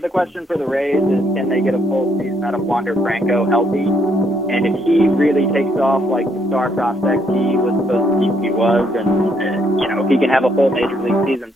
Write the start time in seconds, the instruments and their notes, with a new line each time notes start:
0.16 kick
0.55 cross-stick
0.67 kick
0.92 synth keys G3 D4 E4 F#4
1.06 cross-stick
1.18 kick
1.43 synth keys G3 D4 E4 F#4, kick
1.69 kick
2.20 kick
2.59 cross-stick
2.71 kick
2.96 synth keys G3 D4 E4 G4
3.10 cross-stick
3.21 synth keys G3 D4 E4 F#4, kick
3.47 synth keys G3 D4 E4 F#4
3.72 kick
3.86 synth keys G3 D4 E4 F#4
4.23 kick
4.62 cross-stick
4.74 kick
4.99 synth keys G3 D4 E4 F#4
5.13 cross-stick
5.25 kick
5.50 synth keys G3 D4 E4 F#4, kick
5.76 kick
6.26 kick
6.66 cross-stick
6.77 kick
7.03 synth keys G3 D4 E4 G4
7.16 cross-stick
7.28 synth keys G3 D4 E4 F#4, kick
7.53 synth keys G3 D4 E4 F#4
7.79 kick
7.92 synth keys G3 D4 E4 F#4
8.30 kick
8.55 open hi-hat
8.69 cross-stick
8.80 kick, clap
9.06 synth keys G3 D4 E4 F#4, open hi-hat
9.20 cross-stick
9.32 kick
9.57 synth keys G3 D4 E4 F#4, kick, open hi-hat
9.82 kick, clap
10.08 open hi-hat
10.33 kick
10.59 open hi-hat
10.72 cross-stick
10.84 kick, clap
11.09 synth keys G3 D4 E4 G4, open hi-hat
11.23 cross-stick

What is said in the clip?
the question for the Rays is can they get a full season out of Wander Franco healthy? And if he really takes off like the star prospect he was supposed to, he, he was, and uh, you know if he can have a full major league season